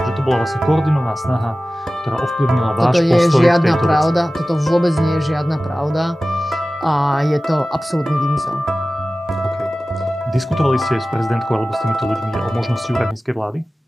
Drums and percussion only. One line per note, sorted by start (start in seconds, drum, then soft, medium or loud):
0.31 tabla ge soft
0.62 tabla na medium
0.62 tabla ge medium
1.24 tabla tin medium
1.24 tabla ge medium
1.87 tabla ke medium
2.18 tabla ke medium
2.49 tabla na medium
2.49 tabla ge medium
3.11 tabla ke medium
3.42 tabla ke medium
3.74 tabla na medium
3.74 tabla ge medium
4.36 tabla ke medium
4.67 tabla ke medium
4.97 tabla na medium
4.97 tabla ge medium
5.60 tabla tin medium
5.60 tabla ge medium
5.90 tabla na medium
6.21 tabla tin medium
6.21 tabla ge medium
6.52 tabla na medium
6.83 tabla te medium
7.13 tabla te medium
7.44 tabla te medium
7.59 tabla te medium
7.75 tabla ke medium
7.90 tabla te medium
8.06 tabla te medium
8.22 tabla te medium
8.37 tabla ke medium
8.53 tabla te medium
8.67 tabla na medium
8.67 tabla ge medium
8.98 tabla ge soft
9.29 tabla na medium
9.29 tabla ge medium
9.90 tabla tin medium
9.90 tabla ge medium
10.21 tabla na medium
10.36 tabla ke medium
10.51 tabla tin medium
10.51 tabla ge medium
10.82 tabla na medium
11.13 tabla te medium
11.44 tabla te medium
11.74 tabla na medium
12.05 tabla ke medium
12.35 tabla na medium
12.35 tabla ge medium
12.66 tabla te medium
12.96 tabla na medium
12.96 tabla ge medium